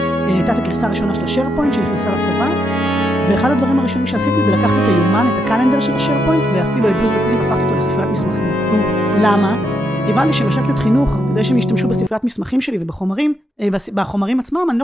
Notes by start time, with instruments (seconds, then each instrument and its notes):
Already playing: tuba E2, euphonium G#3, flugelhorn C#4, trombone C#4, cornet C#5
0.31 euphonium G#3, trombone B3, cornet E5
0.36 flugelhorn C#4
0.77 trombone A3
1.19 trombone G#3
1.60 tuba F#2, euphonium A3, trombone B3, flugelhorn D#4, cornet G#4
2.03 trombone A3
2.44 trombone C#4
2.87 euphonium A3, flugelhorn D#4, cornet A4
3.52 flugelhorn E4
3.73 cornet B4
4.14 tuba G#2, euphonium G#3, trombone C4, flugelhorn F#4, cornet C5
4.56 cornet C#5
4.78 cornet D#5
4.99 cornet C#5
5.44 tuba C#2, euphonium G#3, trombone C#4, flugelhorn E4, cornet B4
5.88 trombone E3
6.33 trombone G#3
6.78 tuba F#1, euphonium F#3, trombone A3, flugelhorn E4, cornet A4
7.25 trombone B3
7.72 trombone A3
8.16 tuba G#1, euphonium F#3, trombone G#3, flugelhorn D#4, cornet C5
9.14 cornet D#5
9.63 tuba C#2, trombone E3, euphonium E3, flugelhorn E4, cornet C#5
10.67 euphonium G#3
11.15 euphonium F#3